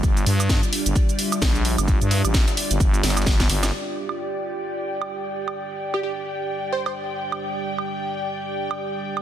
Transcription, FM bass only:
X:1
M:4/4
L:1/16
Q:"Swing 16ths" 1/4=130
K:Cmix
V:1 name="FM bass" clef=bass
G,,,2 G,,3 z2 G,,, z4 B,,,3 G,,,- | G,,, G,,2 A,,,2 z2 G,,, G,,,2 G,,,2 G,,,2 G,,,2 | z16 | z16 |
z16 |]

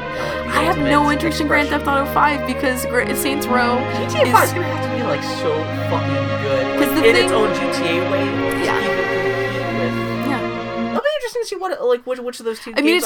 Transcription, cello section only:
X:1
M:6/8
L:1/8
Q:3/8=45
K:Ab
V:1 name="Cello section"
E,6 | F3 E3 | D2 A F3 | G3 F3 |]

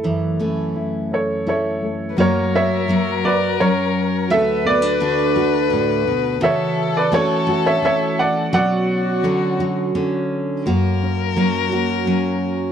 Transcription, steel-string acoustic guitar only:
X:1
M:3/4
L:1/8
Q:1/4=85
K:F#phr
V:1 name="Steel-string acoustic guitar"
[E,A,C] [E,A,C]3 A,2 | ^A,2 [A,F]2 C2 | A,2 [A,DF] A, D2 | E,2 [A,CF] A,3 |
F,2 [F,C] F, C2 | ^A,2 [A,CF] A, C2 |]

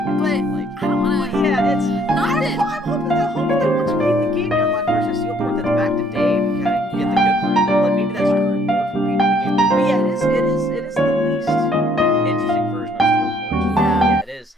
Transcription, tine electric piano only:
X:1
M:4/4
L:1/8
Q:"Swing 16ths" 1/4=118
K:Cm
V:1 name="Tine electric piano"
[C,G,B,DF]2 z [C,G,B,DF] z [C,G,B,DG] [C,G,B,DG] z | [E,A,B,_DF]2 z [E,A,B,DF] z [E,A,B,DF] [E,A,B,DG] [B,,A,CEF]- | [B,,A,CEF]2 z [B,,A,CEF] z [B,,A,CEG] [B,,A,CEF] z | [C,G,B,DF]2 z [C,G,B,DG] z [C,G,B,DF] [C,G,B,DF] z |
[C,G,B,DG]2 z [C,G,B,DG] z [C,G,B,DG] [C,G,B,DF] z | [E,A,B,_DF]2 z [E,A,B,DF] z [E,A,B,DF] [E,A,B,DF] [B,,A,CEF]- | [B,,A,CEF]2 z [B,,A,CEF] z [E,,G,=B,_D^F] [E,,G,B,DG] z |]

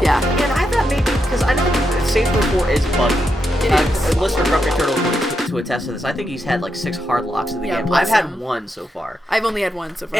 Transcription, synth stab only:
X:1
M:4/4
L:1/16
Q:1/4=177
K:Fm
V:1 name="Synth stab"
z2 [F,CF] [F,CF] z12 | z2 [F,CF] [F,CF] z6 [F,CF] [F,CF]2 z3 | z2 [F,CF] [F,CF] z12 | z3 [F,CF] z6 [F,CF] [F,CF] z4 |
z16 | z16 |]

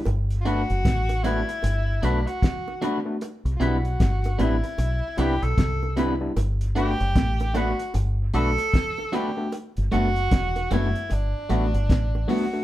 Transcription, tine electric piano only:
X:1
M:4/4
L:1/16
Q:"Swing 16ths" 1/4=76
K:G
V:1 name="Tine electric piano"
z2 [A,B,DF] z3 [A,B,DF] z3 [A,B,DF] z3 [A,B,DF] [A,B,DF] | z2 [G,B,DE] z3 [G,B,DE] z3 [G,B,DE] z3 [G,B,DE] [G,B,DE] | z2 [A,B,DF] z3 [A,B,DF] z3 [A,B,DF] z3 [A,B,DF] [A,B,DF] | z2 [A,B,DF] z3 [A,B,DF] z3 [A,B,DF] z3 [A,B,DF] [A,B,DF] |]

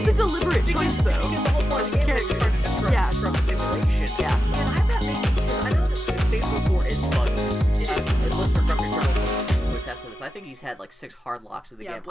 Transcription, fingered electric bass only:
X:1
M:4/4
L:1/16
Q:"Swing 16ths" 1/4=127
K:Ebdor
V:1 name="Fingered electric bass" clef=bass
A,,2 z E,,3 A,,, E,, z2 A,, z2 A,, z2 | E,, z2 B,,,3 B,,, B,,, D,, z D,, E,,2 A,,2 A,,- | A,,2 z E,,3 A,,, E,, z2 A,, z G,, A,,, z A,, | E,, z2 B,,,3 B,,, B,,, D,, z D,, E,,2 A,,2 A,,- |
A,,2 z E,,3 A,,, E,, z2 A,, z2 A,, z2 | E,,2 z12 z2 |]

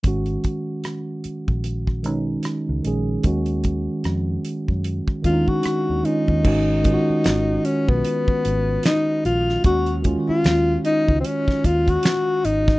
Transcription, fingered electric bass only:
X:1
M:4/4
L:1/16
Q:"Swing 16ths" 1/4=75
K:Abdor
V:1 name="Fingered electric bass" clef=bass
A,,,2 z4 z B,,,3 C,,2 z D,, B,,,2 | E,,4 F,,2 z G,,2 z E,, E, z E,, z E,, | A,,,3 z A,,,2 z C,, z2 A,,,2 z2 B,,,2 | E,,3 z E,,2 z D,, z2 E,,2 z2 A,,,2 |]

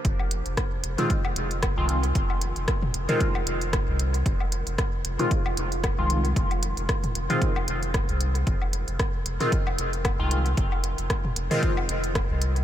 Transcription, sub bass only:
X:1
M:4/4
L:1/16
Q:"Swing 16ths" 1/4=114
K:Fm
V:1 name="Sub bass" clef=bass
F,,,3 F,,, z2 F,,, z3 F,,,3 C,,3 | F,,,3 F,,, z2 F,,, z3 F,,,3 C,,3 | F,,,3 F,,, z2 F,,, z3 F,,,3 C,,3 | F,,,3 F,,, z2 F,,, z3 F,,,3 C,,3 |
F,,,3 F,,, z2 F,,, z3 F,,,3 C,,3 | F,,,3 F,,, z2 F,,, z3 F,,,3 C,,3 |]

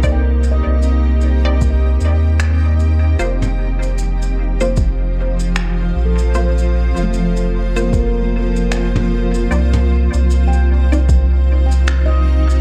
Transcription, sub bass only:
X:1
M:4/4
L:1/16
Q:"Swing 16ths" 1/4=76
K:Fmix
V:1 name="Sub bass" clef=bass
C,,3 C,,6- C,, E,,6 | F,,,12- F,,,2 B,,,2- | B,,,3 F,,,12- F,,, | C,,3 C,,12- C,, |]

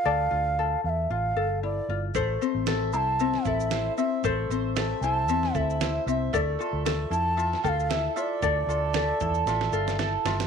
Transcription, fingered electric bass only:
X:1
M:4/4
L:1/16
Q:"Swing 16ths" 1/4=115
K:Dm
V:1 name="Fingered electric bass" clef=bass
D,,2 D,,4 E,,2 A,,,2 G,,,4 G,,,2 | A,,,2 z A,,,3 C,,4 A,,,4 z2 | A,,,2 A,,,4 C,,2 E,,2 D,,4 C,,2 | D,,2 z D,,3 F,,4 D,,4 z2 |
D,,2 D,,4 E,,2 A,,,2 G,,,4 G,,,2 |]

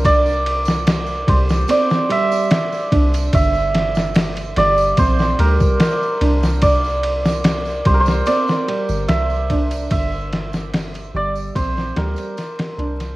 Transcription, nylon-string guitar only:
X:1
M:4/4
L:1/8
Q:1/4=73
K:Gdor
V:1 name="Nylon-string guitar"
z3 G, C G, z D | z3 G, C G, z D | z3 G, C G, z D | z3 G, C G, z D |]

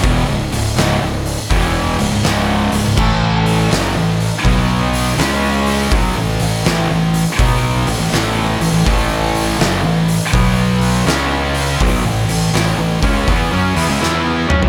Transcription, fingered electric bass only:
X:1
M:4/4
L:1/16
Q:"Swing" 1/4=82
K:Alyd
V:1 name="Fingered electric bass" clef=bass
E,,, C,,, C,,,2 C,,, C,,,2 z E,,,2 C,,, C,,, C,,,2 C,,, C,,, | A,,,4 F,,, A,,,2 z B,,,4 C,,4 | B,,, A,,, A,,,2 A,,, A,,,2 z B,,,2 A,,, A,,, A,,,2 A,,, A,,, | A,,,4 F,,, A,,,2 z B,,,4 C,,4 |
B,,, A,,, A,,,2 A,,, A,,, C,,2 E,, F,, E,, C,, E,,2 F,, B,,, |]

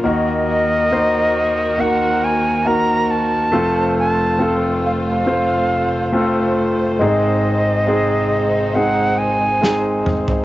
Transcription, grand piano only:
X:1
M:4/4
L:1/8
Q:1/4=69
K:Ebdor
V:1 name="Grand piano"
[B,EGB]2 [B,EGc]2 [B,EGB]2 [B,EGB]2 | [=A,CF=A]2 [A,CFA]2 [A,CFc]2 [A,CFA]2 | [A,CEA]2 [A,CEA]2 [A,CEA]2 [A,CEA]2 |]
V:2 name="Grand piano" clef=bass
[E,,E,]8 | [F,,,F,,]8 | [A,,,A,,]8 |]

